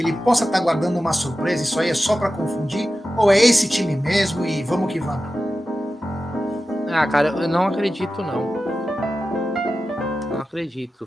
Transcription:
0.04 A#1
0.37 G#3 A#3 C4 D#4
0.71 G#3 A#3 C4 D#4
1.04 F1
1.38 G#3 A#3 C4 D#4
1.72 G#3 A#3 C4 D#4
2.06 F1
2.38 G#3 A#3 C4 D#4
2.72 G#3 A#3 C4 D#4
3.04 F1
3.37 G#3 A#3 C4 D#4
3.70 G#3 A#3 C4 D#4
4.05 F1
4.36 G#3 A#3 C4 D#4
4.68 G#3 A#3 C4 D#4
5.01 F1
5.34 G#3 A#3 C4 D#4
5.66 G#3 A#3 C4 D#4
6.02 F1
6.33 G#3 A#3 C4 D#4
6.67 G#3 A#3 C4 D#4
7.01 D2
7.33 F#3 B3 C4 D4 E4
7.67 F#3 B3 C4 D4 E4
8.00 G2 G3
8.23 G4
8.32 F3 G3 A3 C4 E4 A4
8.55 B4
8.65 F3 G3 A3 C4 E4 C5
8.88 D5
8.98 D2
9.02 E5
9.21 G4
9.31 F3 G3 A3 C4 E4
9.35 C5
9.56 F5
9.65 F3 G3 A3 C4 E4 E5
9.89 D5
9.97 D2 C5
10.30 F3 G3 A3 C4 E4

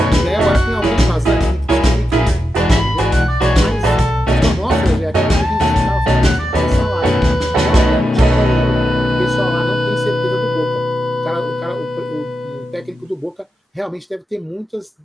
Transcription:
Already playing: F#2 B2 D#3 A3 C#4
0.00 C#5
0.12 D#2 B4, kick, snare, closed hi-hat
0.28 G#4
0.39 E1 B2 D#3 A3 C#4 D#4 F#4 A4 D#5, snare, closed hi-hat
0.55 F#1, kick, snare, closed hi-hat
0.82 F#1 F#3 A#3 E4 G#4 A#4 C#5, snare, closed hi-hat
0.98 A#1, kick, snare, closed hi-hat
1.25 A#1 F#3 A#3 E4 G#4 A#4 D#5, snare, closed hi-hat
1.40 C#2, kick, snare, closed hi-hat
1.69 C#2 F#3 A#3 E4 G#4 A#4 C#5, snare, closed hi-hat
1.83 A#1, kick, snare, closed hi-hat
2.12 A#1 F#3 A#3 E4 G#4 A#4 E5, snare, closed hi-hat
2.27 E1, kick, snare, closed hi-hat
2.54 E1 E3 G#3 D4 F#4 G#4 B4 D5, snare, closed hi-hat
2.70 G#1 E5 G#5 B5, kick, snare, closed hi-hat
2.98 G#1 E3 G#3 D4 F#4 G#4 B4 D5 G#5, snare, closed hi-hat
3.12 B1 F#5, kick, snare, closed hi-hat
3.28 D5
3.40 B1 E3 G#3 D4 F#4 G#4 B4 C#5 D5, snare, closed hi-hat
3.55 G#1 B4, kick, snare, closed hi-hat
3.71 G#4
3.83 A#1 E3 G#3 D4 F#4 G#4 A4 B4 D5, snare, closed hi-hat
3.98 B1, kick, snare, closed hi-hat
4.27 B1 B2 D#3 A3 C#4 F#4 A4 C#5 D#5, snare, closed hi-hat
4.42 D#2, kick, snare, closed hi-hat
4.70 D#2 B2 D#3 A3 C#4 F#4 A4 C#5 F#5, snare, closed hi-hat
4.85 F#2, kick, snare, closed hi-hat
5.14 F#2 B2 D#3 A3 C#4 F#4 A4 C#5 D#5, snare, closed hi-hat
5.30 D#2 A5, kick, snare, closed hi-hat
5.60 D#2 B2 D#3 A3 C#4 F#4 A4 C#5 F#5, snare, closed hi-hat
5.76 B1, kick, snare, closed hi-hat
6.06 B1 B2 D#3 A3 C#4 F#4 A4 C#5 D#5, snare, closed hi-hat
6.23 D#2 F#5, kick, snare, closed hi-hat
6.39 D5
6.53 D#2 B2 D#3 A3 C#4 F#4 A4 B4 C#5 D#5, snare, closed hi-hat
6.71 F#2, kick, snare, closed hi-hat
7.02 F#2 B2 D#3 A3 C#4 F#4 A4 C#5 F#5, closed hi-hat
7.06 snare
7.22 D#2, kick, snare
7.40 snare
7.54 D#2 B2 D#3 A3 C#4 F#4 A4 C#5 F#5, snare
7.71 B1 B2 D#3 F#4 A4 B4 C#5, kick, snare
7.77 A3 C#4 D#5
8.17 B1 B2 D#3 F#4 A4 B4 C#5, kick, crash
8.21 A3 C#4 D#5

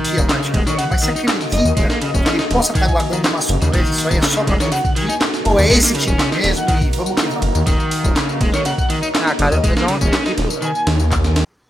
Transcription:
Already playing: D#3 A#3 D#4 F#4 D#5
0.04 open hi-hat, ride
0.17 D#1, kick, tambourine
0.29 C#3, snare, clap, ride, tambourine
0.43 tambourine
0.54 D#1 G#3, kick, ride
0.67 D#3 C#5, snare, tambourine
0.78 C#3 F#5, ride, tambourine
0.91 F#5, kick, tambourine
1.03 D#3, ride
1.16 D#4, tambourine
1.28 snare, clap, ride, tambourine
1.41 snare, tambourine
1.52 F#1 D#5, ride
1.65 D#2, tambourine
1.77 D#1 G#3, kick, ride, tambourine
1.90 A#3, snare, tambourine
2.01 C#3, ride
2.14 D#1 C#4, kick, tambourine
2.26 snare, clap, ride, tambourine
2.39 D#4, snare, tambourine
2.50 D#1, snare, ride
2.64 tambourine
2.75 D#3 G#5, kick, ride, tambourine
2.88 G#5, kick, tambourine
3.00 ride
3.13 D#3, tambourine
3.24 snare, clap, ride, tambourine
3.37 tambourine
3.49 F#1, ride
3.62 D#2 C#3, ride, tambourine
3.73 D#1 D#3 A#4, kick, ride, tambourine
3.87 tambourine
3.98 open hi-hat, ride
4.11 D#1, kick, tambourine
4.23 C#3, snare, clap, ride, tambourine
4.36 tambourine
4.47 D#1 G#3, kick, ride
4.60 D#3 C#5, snare, tambourine
4.72 C#3 F#5, ride, tambourine
4.85 F#5, kick, tambourine
4.96 D#3 G#5, ride
5.09 D#4, tambourine
5.21 snare, clap, ride, tambourine
5.34 snare, tambourine
5.45 F#1, ride
5.58 D#2, tambourine
5.70 D#1 G#3, kick, ride, tambourine
5.83 A#3, snare, tambourine
5.95 C#3, ride
6.07 D#1 C#4, kick, tambourine
6.19 snare, clap, ride, tambourine
6.32 D#4, snare, tambourine
6.44 D#1, snare, ride
6.57 F#5, tambourine
6.68 D#3 F#5, kick, ride, tambourine
6.81 kick, tambourine
6.93 ride
7.06 tambourine
7.17 snare, clap, ride, tambourine
7.31 tambourine
7.42 F#1, ride
7.55 D#2, ride, tambourine
7.67 D#1 D#3, kick, ride, tambourine
7.80 tambourine
7.91 open hi-hat, ride
8.04 D#1, kick, tambourine
8.16 C#3, snare, clap, ride, tambourine
8.29 tambourine
8.41 D#1 G#3, kick, ride
8.53 D#3 C#5, snare, tambourine
8.65 C#3 F#5, ride, tambourine
8.78 F#5, kick, tambourine
8.90 D#3, ride
9.02 D#4, tambourine
9.15 snare, clap, ride, tambourine
9.27 snare, tambourine
9.39 F#1 D#5, ride
9.52 D#2, tambourine
9.64 D#1 G#3, kick, ride, tambourine
9.77 A#3, snare, tambourine
9.88 C#3, ride
10.01 D#1 C#4, kick, tambourine
10.13 snare, clap, ride, tambourine
10.26 D#4, snare, tambourine
10.38 D#1, snare, ride
10.50 tambourine
10.62 D#3 G#5, tambourine
10.75 G#5, tambourine
10.87 D#2, snare, ride
11.00 tambourine
11.11 kick, clap, ride, tambourine
11.24 snare, tambourine
11.36 snare, ride

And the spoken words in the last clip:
dia praticamente, mas você acredita que ele possa estar guardando uma surpresa? Isso aí é só para confundir? Ou é esse time mesmo e vamos que vamos? Ah, cara, eu não acredito, não.